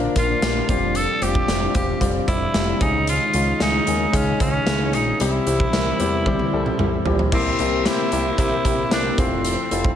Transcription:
Already playing: A#2 D3 F3 A#3 D4 F4 A#4 C5
0.15 A#1 A#3 D4 F4 A#4, kick, closed hi-hat
0.42 A#1 A#3 D4 F4 G4, snare, closed hi-hat
0.69 F1 C3 G3 C4 F4 G4, kick, closed hi-hat
0.95 A4, closed hi-hat
1.21 F1 G3 C4 F4 G4, closed hi-hat
1.35 kick
1.47 F1 G3 C4 F4 G4, snare, closed hi-hat
1.74 E1 G3 C4 F4 G4, kick, closed hi-hat
2.00 F1 G3 C4 F4 G4, kick, closed hi-hat
2.27 F1 G3 C4 E4 F4 G4, kick, closed hi-hat
2.54 F1 G3 C4 F4 G4, snare, closed hi-hat
2.80 C#2 C#3 D#3 G#3 C#4 D#4 G#4, kick, closed hi-hat
3.07 F4, closed hi-hat
3.33 C#2 G#3 C#4 D#4 F4, closed hi-hat
3.60 C#2 G#3 C#4 D#4 G#4, snare, closed hi-hat
3.86 D#2 G#3 C#4 D#4 G#4, closed hi-hat
4.12 C#2 G#3 C#4 D#4 G#4, kick, closed hi-hat
4.39 C#2 G#3 C#4 D#4 G#4, kick, closed hi-hat
4.67 C#2 G#3 C#4 D#4 G#4, snare, closed hi-hat
4.93 A#1 G#3 C#4 D#4 G#4, closed hi-hat
5.19 C2 C3 E3 G3 C4 E4 G4, closed hi-hat
5.46 C2 G3 C4 E4 G4, closed hi-hat
5.60 kick
5.72 C2 G3 C4 E4 A#4, snare, closed hi-hat
5.99 E2 G3 C4 E4 G4, closed hi-hat
6.26 C2 G3 C4 E4 G4, kick, high tom
6.39 high tom
6.52 C2 G3 C4 E4 A4
6.66 mid tom
6.79 C2 G3 C4 E4 G4, mid tom
7.05 A#1 G3 C4 E4 G4, floor tom
7.19 floor tom
7.32 C2 C3 A#3 C4 E4 G4 A#4 C5 G5, kick, crash
7.58 C2 A#3 C4 E4 G4, closed hi-hat
7.84 A#3 C4 E4 G4, snare, closed hi-hat
8.11 C2 A#3 C4 E4 G4, closed hi-hat
8.37 C2 A#3 C4 E4 G4, kick, closed hi-hat
8.64 C2 A#3 C4 E4 G4, kick, closed hi-hat
8.91 C2 A#3 C4 D4 E4 G4, snare, closed hi-hat
9.18 F1 F3 A3 C4 E4 F4 E5 A5, kick, closed hi-hat
9.45 closed hi-hat
9.70 F1 A3 C4 E4 F4, closed hi-hat
9.85 kick

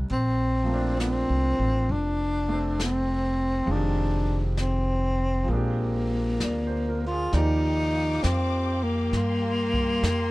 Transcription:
Already playing: D#3 G3 A3 C4 D4
0.09 A#1 C4, brush sweep
0.63 F3 A3
0.69 A#3 C4
0.74 D4
1.00 C4, snare, hi-hat pedal
1.30 C2
1.59 A1
1.89 F1 D4, brush sweep
2.49 A3 C4
2.80 C4, snare, hi-hat pedal
3.65 F1 F3 G#3, brush sweep
3.69 D#3 C4 D4
3.75 G4
4.57 C4, snare, hi-hat pedal
5.44 F3 G#3
5.48 A#1 A#3 C4, brush sweep
5.52 D4 G4
6.40 D2 D5, snare, hi-hat pedal
6.67 C5
6.89 A#4
7.07 F4
7.11 G#4
7.33 D#2 F3 A#3 D#4 G4 D5 F5 G5 D6, brush sweep, snare
8.23 F2 C4, snare, hi-hat pedal
8.83 A#3
9.12 G2 C6, brush sweep, snare
9.74 kick
10.03 F2, snare, hi-hat pedal

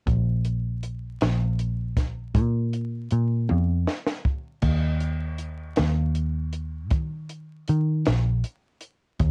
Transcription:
0.07 A#1, kick, closed hi-hat
0.45 closed hi-hat
0.83 closed hi-hat
1.21 A#1, snare, closed hi-hat
1.59 closed hi-hat
1.97 kick, snare, closed hi-hat
2.35 A#2, kick, closed hi-hat
2.73 closed hi-hat
3.11 A#2, closed hi-hat
3.49 F2, high tom
3.87 snare
4.06 snare
4.25 kick
4.62 D#2, kick, closed hi-hat, crash
5.00 closed hi-hat
5.38 closed hi-hat
5.76 D#2, snare, closed hi-hat
6.15 closed hi-hat
6.53 closed hi-hat
6.91 D#3, kick, closed hi-hat
7.29 closed hi-hat
7.68 D#3, closed hi-hat
8.05 A#1, snare, closed hi-hat
8.44 closed hi-hat
8.81 closed hi-hat
9.20 D#2, kick, closed hi-hat

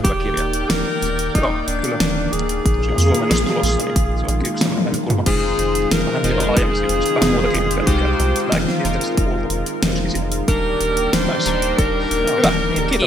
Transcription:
0.04 D#1 D#3 A#3 G4 D5 G5, kick, closed hi-hat
0.37 D#1, closed hi-hat
0.53 closed hi-hat
0.69 D#1 A#4, snare, closed hi-hat
1.02 D#1, closed hi-hat
1.19 closed hi-hat
1.35 D#1 D#4, kick, closed hi-hat
1.67 D#1 D4, closed hi-hat
1.84 closed hi-hat
2.00 D#1, snare, closed hi-hat
2.33 D#1 G#4, closed hi-hat
2.49 closed hi-hat
2.66 A#1 G#3 F4, kick, closed hi-hat
2.98 F2, closed hi-hat
3.14 closed hi-hat
3.31 A#1, snare, closed hi-hat
3.47 snare
3.63 A#1, closed hi-hat
3.80 closed hi-hat
3.96 A#1, kick, closed hi-hat
4.28 A#1, closed hi-hat
4.45 closed hi-hat
4.61 snare, closed hi-hat, high tom
4.77 high tom
4.94 closed hi-hat
5.10 closed hi-hat, mid tom
5.26 F1 G#3 C4 D#4 F4 G#4 C5, kick, closed hi-hat, crash
5.59 F1, closed hi-hat
5.75 closed hi-hat
5.91 F1 A#4, snare, closed hi-hat
6.24 F1 G#3 D#4 F4 C5, closed hi-hat
6.40 closed hi-hat
6.57 F1 G#4, kick, closed hi-hat
6.89 F1, closed hi-hat
7.06 closed hi-hat
7.22 F1, snare, closed hi-hat
7.54 F1, closed hi-hat
7.71 closed hi-hat
7.87 C2 G#3 D#4 F4 G4 C5, kick, closed hi-hat
8.20 C2, closed hi-hat
8.36 closed hi-hat
8.52 F1 F4, snare, closed hi-hat
8.69 snare
8.85 F1 G#3 D#4 F4 A#4, closed hi-hat
9.01 closed hi-hat
9.17 F1, kick, closed hi-hat
9.50 F1, closed hi-hat
9.66 closed hi-hat
9.83 F1, snare, closed hi-hat
10.15 F1, closed hi-hat
10.32 closed hi-hat
10.48 D#1 D#3 G3 A#3 D4 D#4 G4 A#4 D5, kick, closed hi-hat
10.81 D#1, closed hi-hat
10.97 closed hi-hat
11.13 D#1 C5, snare, closed hi-hat
11.46 D#1 G3 D4 D#4 A#4, closed hi-hat
11.62 closed hi-hat
11.78 D#1 A#4, kick, closed hi-hat
12.11 D#1, closed hi-hat
12.27 closed hi-hat
12.44 D#1, snare, closed hi-hat
12.76 D#1, closed hi-hat
12.93 closed hi-hat

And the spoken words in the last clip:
hyvä kirja. Joo, kyllä. Tosiaan suomennos tulossa, niin se onkin yksi sellainen näkökulma, vähän Joo. laajempi. Siinä on tietysti vähän muutakin kuin pelkkää tätä lääketieteellistä puolta, mutta myöskin sitä. Nice. Joo. Hyvä. Ei, kiitos.